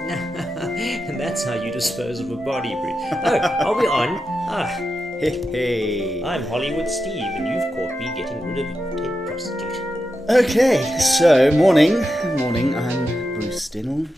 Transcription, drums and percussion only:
10.48 shekere
10.82 shekere
10.99 shekere
11.34 shekere
11.51 shekere
11.86 shekere
12.03 shekere
12.38 shekere
12.55 shekere
12.90 shekere
13.07 shekere
13.41 shekere

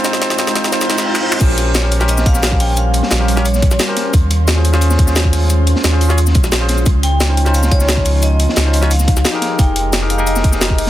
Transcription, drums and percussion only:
0.05 snare, closed hi-hat, shaker
0.13 snare
0.22 snare, closed hi-hat
0.30 snare
0.39 snare, closed hi-hat, shaker
0.47 snare, shaker
0.55 snare, closed hi-hat
0.64 snare, shaker
0.73 snare, closed hi-hat, shaker
0.81 snare, shaker
0.90 snare, closed hi-hat
0.98 snare, shaker
1.15 clap
1.32 clap
1.41 kick, closed hi-hat, crash, shaker
1.58 closed hi-hat
1.74 snare, closed hi-hat, shaker
1.91 closed hi-hat
2.01 snare, shaker
2.08 closed hi-hat, shaker
2.18 snare, shaker
2.26 kick, closed hi-hat
2.34 snare, shaker
2.43 snare, closed hi-hat, shaker
2.52 kick
2.60 closed hi-hat, open hi-hat
2.77 closed hi-hat, shaker
2.94 closed hi-hat
3.03 snare
3.11 snare, closed hi-hat, shaker
3.28 closed hi-hat, open hi-hat
3.37 snare, shaker
3.45 closed hi-hat, shaker
3.54 snare, shaker
3.62 kick, closed hi-hat
3.71 snare, shaker
3.79 snare, closed hi-hat, shaker
3.97 snare, closed hi-hat
4.13 kick, closed hi-hat, shaker
4.31 closed hi-hat
4.48 snare, closed hi-hat, shaker
4.64 closed hi-hat
4.74 snare, shaker
4.81 closed hi-hat, shaker
4.91 snare, shaker
4.99 kick, closed hi-hat
5.07 snare, shaker
5.16 snare, closed hi-hat, shaker
5.25 kick
5.33 closed hi-hat, open hi-hat
5.50 closed hi-hat, shaker
5.67 closed hi-hat
5.76 snare
5.84 snare, closed hi-hat, shaker
6.01 closed hi-hat, open hi-hat
6.10 snare, shaker
6.18 closed hi-hat, shaker
6.27 snare, shaker
6.35 kick, closed hi-hat
6.44 snare, shaker
6.52 snare, closed hi-hat, shaker
6.69 snare, closed hi-hat
6.78 shaker
6.86 kick, closed hi-hat, shaker
7.03 closed hi-hat
7.20 snare, closed hi-hat, shaker
7.37 closed hi-hat
7.46 snare, shaker
7.54 closed hi-hat, shaker
7.63 snare, shaker
7.71 kick, closed hi-hat
7.80 snare, shaker
7.88 snare, closed hi-hat, shaker
7.97 kick
8.05 closed hi-hat, open hi-hat
8.22 closed hi-hat, shaker
8.39 closed hi-hat
8.49 snare
8.56 snare, closed hi-hat, shaker
8.73 closed hi-hat, open hi-hat
8.83 snare, shaker
8.91 closed hi-hat, shaker
8.99 snare, shaker
9.08 kick, closed hi-hat
9.17 snare, shaker
9.25 snare, closed hi-hat, shaker
9.41 snare, closed hi-hat
9.59 kick, closed hi-hat, shaker
9.76 closed hi-hat
9.93 snare, closed hi-hat, shaker
10.10 closed hi-hat
10.19 shaker
10.27 closed hi-hat, shaker
10.36 snare, shaker
10.44 kick, closed hi-hat
10.52 snare, shaker
10.61 snare, closed hi-hat, shaker
10.70 kick
10.78 closed hi-hat, open hi-hat

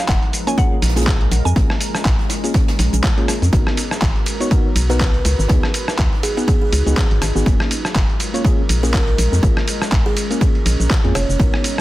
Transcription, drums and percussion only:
0.08 kick, snare, clap, closed hi-hat, shaker
0.23 closed hi-hat
0.33 closed hi-hat, open hi-hat, shaker
0.47 closed hi-hat, shaker
0.58 kick, closed hi-hat, shaker
0.82 snare, closed hi-hat, open hi-hat, shaker
0.89 snare, closed hi-hat
0.96 snare, closed hi-hat, shaker
1.01 snare, closed hi-hat
1.07 kick, snare, clap, closed hi-hat, shaker
1.21 closed hi-hat
1.31 closed hi-hat, open hi-hat, shaker
1.46 shaker
1.56 kick, snare, closed hi-hat, shaker
1.70 cross-stick
1.81 closed hi-hat, open hi-hat, shaker
1.95 cross-stick, closed hi-hat, shaker
2.05 kick, snare, clap, closed hi-hat, shaker
2.19 snare, closed hi-hat
2.29 snare, closed hi-hat, open hi-hat, shaker
2.44 snare, closed hi-hat, shaker
2.54 kick, snare, closed hi-hat, shaker
2.68 snare, closed hi-hat, open hi-hat
2.79 snare, closed hi-hat, open hi-hat, shaker
2.93 closed hi-hat, shaker
3.03 kick, snare, clap, closed hi-hat, shaker
3.18 closed hi-hat
3.28 cross-stick, closed hi-hat, open hi-hat, shaker
3.42 snare, closed hi-hat, shaker
3.53 kick, closed hi-hat, ride, shaker
3.67 cross-stick
3.77 closed hi-hat, open hi-hat, ride, shaker
3.91 cross-stick, shaker
4.02 kick, snare, clap, closed hi-hat, ride, shaker
4.16 closed hi-hat
4.26 closed hi-hat, open hi-hat, ride, shaker
4.41 closed hi-hat, shaker
4.51 kick, closed hi-hat, ride, shaker
4.76 closed hi-hat, open hi-hat, ride, shaker
4.89 snare, closed hi-hat, shaker
5.00 kick, snare, clap, closed hi-hat, ride, shaker
5.14 closed hi-hat
5.25 snare, closed hi-hat, open hi-hat, ride, shaker
5.39 snare, shaker
5.48 kick, snare, closed hi-hat, ride, shaker
5.63 cross-stick
5.74 closed hi-hat, open hi-hat, ride, shaker
5.88 cross-stick, shaker
5.98 kick, snare, clap, closed hi-hat, ride, shaker
6.13 snare, closed hi-hat
6.23 closed hi-hat, open hi-hat, ride, shaker
6.37 closed hi-hat, shaker
6.48 kick, closed hi-hat, ride, shaker
6.72 closed hi-hat, open hi-hat, ride, shaker
6.86 closed hi-hat, shaker
6.97 kick, snare, clap, closed hi-hat, ride, shaker
7.11 closed hi-hat
7.21 cross-stick, closed hi-hat, open hi-hat, ride, shaker
7.36 snare, shaker
7.46 kick, closed hi-hat, ride, shaker
7.60 cross-stick
7.71 closed hi-hat, open hi-hat, ride, shaker
7.85 cross-stick, shaker
7.95 kick, snare, clap, closed hi-hat, ride, shaker
8.10 closed hi-hat
8.19 closed hi-hat, open hi-hat, ride, shaker
8.34 closed hi-hat, shaker
8.45 kick, closed hi-hat, ride, shaker
8.69 closed hi-hat, open hi-hat, ride, shaker
8.83 snare, closed hi-hat, shaker
8.93 kick, snare, clap, closed hi-hat, ride, shaker
9.08 closed hi-hat
9.18 closed hi-hat, open hi-hat, ride, shaker
9.32 snare, shaker
9.43 kick, closed hi-hat, ride, shaker
9.57 cross-stick
9.67 closed hi-hat, open hi-hat, ride, shaker
9.82 cross-stick, shaker
9.92 kick, snare, clap, closed hi-hat, ride, shaker
10.06 snare, closed hi-hat
10.16 closed hi-hat, open hi-hat, ride, shaker
10.31 closed hi-hat, shaker
10.41 kick, closed hi-hat, ride, shaker
10.55 closed hi-hat
10.66 closed hi-hat, open hi-hat, ride, shaker
10.80 closed hi-hat, shaker
10.90 kick, snare, clap, closed hi-hat, ride, shaker
11.04 closed hi-hat
11.15 cross-stick, closed hi-hat, open hi-hat, ride, shaker
11.29 snare, shaker
11.40 kick, closed hi-hat, ride, shaker
11.54 cross-stick
11.64 closed hi-hat, open hi-hat, ride, shaker

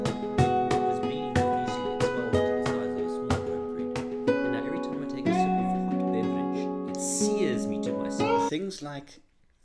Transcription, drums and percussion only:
0.05 cajon slap
0.22 cajon slap
0.38 cajon bass
0.71 cajon slap
1.36 cajon bass, cajon slap
1.52 cajon slap
2.00 cajon slap
2.18 cajon slap
2.33 cajon bass, cajon slap
2.50 cajon slap
2.66 cajon slap
3.30 cajon bass, cajon slap
3.96 cajon slap
4.12 cajon slap

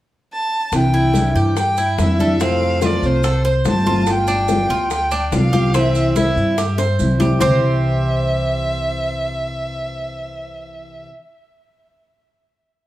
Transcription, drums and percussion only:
0.72 high bongo, high conga, maracas
0.94 high bongo, high conga
1.14 high bongo, high conga, maracas
1.35 high bongo, high conga, maracas
1.57 high bongo, high conga, maracas
1.77 high conga, maracas
1.98 high bongo, low bongo, high conga, maracas
2.19 high bongo, high conga, maracas
2.40 high bongo, high conga, maracas
2.61 high bongo, high conga
2.82 high bongo, high conga, maracas
3.03 high conga, maracas
3.23 high bongo, high conga, maracas
3.44 high bongo, high conga
3.65 high bongo, low bongo, high conga, maracas
3.86 high bongo, high conga, maracas
4.06 high bongo, high conga, maracas
4.27 high bongo, high conga, maracas
4.48 high bongo, high conga, maracas
4.70 high bongo, high conga, maracas
4.90 high bongo, high conga, maracas
5.11 high conga, maracas
5.32 high bongo, low bongo, high conga, maracas
5.53 high bongo, high conga, maracas
5.74 high bongo, high conga, maracas
5.94 high bongo, high conga, maracas
6.16 high bongo, high conga, maracas
6.36 high conga, maracas
6.58 high bongo, high conga, maracas
6.78 high bongo, high conga, maracas
6.99 high conga, maracas
7.20 low bongo, high conga, maracas
7.40 low bongo, low conga, maracas

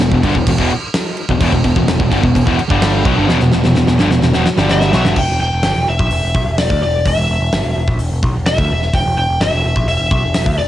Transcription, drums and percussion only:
0.12 kick
0.23 kick, crash
0.35 kick
0.47 kick, crash
0.58 kick
0.70 crash
0.94 snare, crash
1.17 crash
1.29 kick
1.41 kick, crash
1.53 kick
1.64 kick, crash
1.76 kick
1.88 snare, crash
2.00 kick
2.12 kick, crash
2.24 kick
2.35 kick, crash
2.47 kick
2.59 crash
2.70 kick
2.82 snare, crash
3.05 kick, crash
3.29 snare
3.40 snare
3.52 snare
3.64 snare
3.75 snare
3.87 snare
3.99 snare
4.11 snare
4.22 snare
4.34 snare
4.46 snare
4.58 snare
4.70 snare
4.81 snare
4.93 snare
5.05 snare
5.16 kick, crash
5.63 snare, open hi-hat
5.99 kick
6.11 open hi-hat
6.35 kick
6.58 snare, open hi-hat
6.70 kick
7.06 kick, open hi-hat
7.53 snare, open hi-hat
7.88 kick
7.99 open hi-hat
8.23 kick
8.46 snare, open hi-hat
8.58 kick
8.82 snare
8.94 kick, open hi-hat
9.41 snare, open hi-hat
9.76 kick
9.88 open hi-hat
10.11 kick
10.34 snare, open hi-hat
10.46 kick

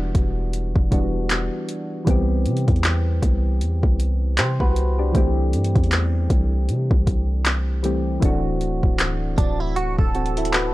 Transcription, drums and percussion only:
0.15 kick, closed hi-hat
0.53 closed hi-hat
0.76 kick
0.92 kick, closed hi-hat
1.30 clap, closed hi-hat
1.69 closed hi-hat
2.07 kick, closed hi-hat
2.46 closed hi-hat
2.57 closed hi-hat
2.68 kick, closed hi-hat
2.76 closed hi-hat
2.84 clap, closed hi-hat
3.22 kick, closed hi-hat
3.61 closed hi-hat
3.83 kick
4.00 closed hi-hat
4.38 clap, closed hi-hat
4.60 kick
4.76 closed hi-hat
5.15 kick, closed hi-hat
5.53 closed hi-hat
5.64 closed hi-hat
5.75 kick, closed hi-hat
5.84 closed hi-hat
5.92 clap, closed hi-hat
6.30 kick, closed hi-hat
6.69 closed hi-hat
6.91 kick
7.07 kick, closed hi-hat
7.45 clap, closed hi-hat
7.84 closed hi-hat
8.22 kick, closed hi-hat
8.61 closed hi-hat
8.83 kick
8.99 clap, closed hi-hat
9.38 kick, closed hi-hat
9.76 closed hi-hat
9.99 kick
10.15 closed hi-hat
10.26 closed hi-hat
10.37 closed hi-hat
10.45 closed hi-hat
10.53 clap, closed hi-hat

